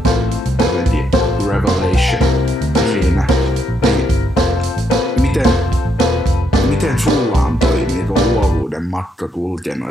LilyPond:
<<
  \new Staff \with { instrumentName = "Upright piano" } { \time 4/4 \key f \lydian \tempo 4 = 111 << { r2. <e'' c'''>16 <c'' a''>16 <b' g''>16 <a' f''>16~ | <a' f''>16 r2. r8. | r1 | r1 | } \\ { <c' f' a' c''>8 r8 <c' f' a' b'>8 r8 <c' f' g' a' c''>8 r4. | <c' e' g' bes'>8 r8 <c' e' g' bes'>8 r8 <c' e' g' bes'>8 r8 <c' e' g' bes'>8 r8 | <c' f' a' c''>8 r8 <c' f' a' b'>8 r8 <c' f' a' c''>8 r8 <c' f' a' b'>8 r8 | <d' g' b' d''>8 r8 <d' g' b' d''>8 r8 <d' g' b' e''>8 r8 <d' g' b' d''>8 r8 | } >> }
  \new Staff \with { instrumentName = "Upright piano" } { \clef bass \time 4/4 \key f \lydian a,4. r2 r8 | c4. r2 r8 | r1 | g,4. r2 r8 | }
  \new Staff \with { instrumentName = "Fingered electric bass" } { \clef bass \time 4/4 \key f \lydian a,,8. c,8 r16 a,,16 c,16 a,,8. c,16 f,,8 b,,8 | c,8. d,8 r16 e,16 c,16 c,8. bes,,16 c,8 g,,8 | f,,8. a,,8 r16 f,,16 a,,16 f,,8. a,,16 e,,8 f,,8 | g,,8. a,,8 r16 b,,16 a,,16 b,,8. a,,16 b,,8 g,,8 | }
  \new DrumStaff \with { instrumentName = "Drums" } \drummode { \time 4/4 <hh bd sn>8 hh16 hh16 <hh sn>8 <hh bd>8 <hh bd sn>8 hh8 <hh sn>8 <hh bd>8 | <hh bd sn>8 hh16 hh16 <hh sn>8 <hh bd>8 <hh bd sn>8 hh8 <hh sn>8 <hh bd>8 | <hh bd sn>8 hh16 hh16 <hh sn>8 <hh bd>8 <hh bd sn>8 <hh bd>8 <hh sn>8 <hh bd>8 | <hh bd sn>8 hh8 <hh sn>8 <hh bd>8 <hh bd sn>8 hh8 <hh sn>8 <hh bd>8 | }
>>